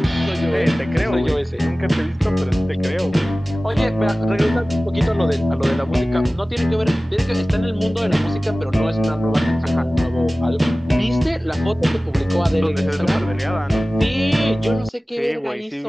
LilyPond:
<<
  \new Staff \with { instrumentName = "Clean electric guitar" } { \clef bass \time 4/4 \key e \minor \tempo 4 = 97 e,4. b,8 r8 e,8 e,8 fis,8~ | fis,4 g,4 a,4 e,4 | e,4. b,8 e,8 e,8 e,8 fis,8~ | fis,4 g,4 a,4 e,4 |
e,4. b,8 e,8 e,8 e,8 fis,8~ | fis,4 g,4 a,8 fis,8 a,4 | }
  \new Staff \with { instrumentName = "Fingered electric bass" } { \clef bass \time 4/4 \key e \minor e,,4. b,,8 e,,8 e,,8 e,,8 fis,,8~ | fis,,4 g,,4 a,,4 e,,4 | e,,4. b,,8 e,,8 e,,8 e,,8 fis,,8~ | fis,,4 g,,4 a,,4 e,,4 |
e,,4. b,,8 e,,8 e,,8 e,,8 fis,,8~ | fis,,4 g,,4 a,,8 fis,,8 a,,4 | }
  \new DrumStaff \with { instrumentName = "Drums" } \drummode { \time 4/4 <cymc bd>8 hh8 <hh sn>8 <hh bd>8 <hh bd>8 hh8 <hh sn>8 <hh bd>16 hh16 | <hh bd>8 hh16 hh16 <hh sn>8 hh8 <hh bd>8 hh8 <hh sn>8 hh8 | <hh bd>8 hh8 <hh sn>8 <hh bd>8 <hh bd>8 hh8 <hh sn>8 <hh bd>16 hh16 | <hh bd>8 hh16 hh16 <hh sn>8 hh8 <hh bd>8 hh8 <hh sn>8 hh8 |
<hh bd>8 hh8 <hh sn>8 <hh bd>8 <hh bd>8 hh8 <hh sn>8 <hh bd>16 hh16 | <hh bd>8 hh16 hh16 <hh sn>8 hh8 <hh bd sn>8 <hh bd>8 <hh sn>8 hh8 | }
>>